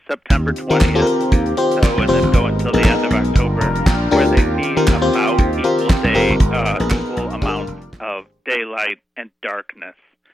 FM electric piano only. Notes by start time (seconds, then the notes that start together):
0.70 C4 F4 G4 A#4
0.95 C4 F4 G4 A4
1.02 A#4
1.57 C4 F4 G4 C5
2.08 C4 F4 G4 C5
2.73 B3 D#4 G#4 A#4
2.84 B3 D#4 G#4 A#4
3.61 A#5
3.86 G5
4.11 D4 F4 G4 A#4
4.76 C4 F4 G4 A#4
5.02 C4 F4 G4 C5
5.64 C4 F4 G4 A#4
6.15 C4 F4 G4 A#4
6.80 B3 D#4 G#4 A#4
6.91 B3 D#4 G#4 A#4
7.42 D4 F4 G4 G#4
7.49 A#4
8.18 D4 G4 G#4 C5